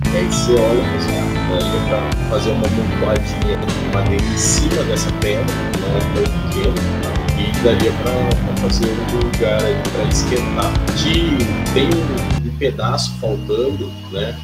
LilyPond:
<<
  \new Staff \with { instrumentName = "Clean electric guitar" } { \time 4/4 \key a \minor \tempo 4 = 116 a,8 e'8 c'8 a8 c'8 a8 e'8 c'8 | f8 g'8 c'8 a8 c'8 a8 g'8 c'8 | a,8 e8 a8 e'8 c'8 a8 e'8 c'8 | f8 f8 a8 g'8 c'8 a8 g'8 c'8 |
g,8 g8 b8 g'8 d'8 b8 g'8 a,8 | a,8 e8 a8 f8 c'8 a8 g'8 c'8 | }
  \new Staff \with { instrumentName = "Fingered electric bass" } { \clef bass \time 4/4 \key a \minor a,,4 a,,8 e,8 a,,8 a,,8 a,,8 d,8 | f,,4 f,,8 c,8 f,,8 f,,8 f,,8 gis,,8 | a,,8 a,,8 a,,4 a,,4 a,,8 e,,8 | f,,8 f,,8 f,,8 d,8 f,,8 c,8 f,,8 f,,8 |
g,,8 g,,8 g,,4 g,,4 b,,8 a,,8 | a,,8 a,,8 e,,8 f,,8 f,,8 c,8 f,,8 f,,8 | }
  \new DrumStaff \with { instrumentName = "Drums" } \drummode { \time 4/4 hho4 hho4 hho4 hho4 | <hho bd>4 <hho sn>4 <hho bd>8 bd8 sn8 toml16 tomfh16 | <cymc bd>8 hh16 bd16 <hh sn>8 hh16 bd16 <hh bd>8 <hh sn>8 <hh sn>8 hh16 sn16 | <hh bd>8 hh16 bd16 <hh sn>8 hh16 bd16 <hh bd>8 <hh sn>8 <hh sn>8 hh8 |
<hh bd>8 hh16 bd16 <hh sn>8 hh16 bd16 <hh bd>8 hh8 <hh sn>8 <hh bd>16 sn16 | hh8 hh16 bd16 <hh sn>8 <hh bd>8 hh8 hh8 <hh sn>8 hh16 <bd sn>16 | }
>>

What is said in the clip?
E aí você olha e fala assim, ah, daria para fazer uma amontoadinha de madeira em cima dessa pedra, não é tão pequena, tá? E daria para fazer um lugar ali para esquentar. Que tem um, um, pedaço faltando, né?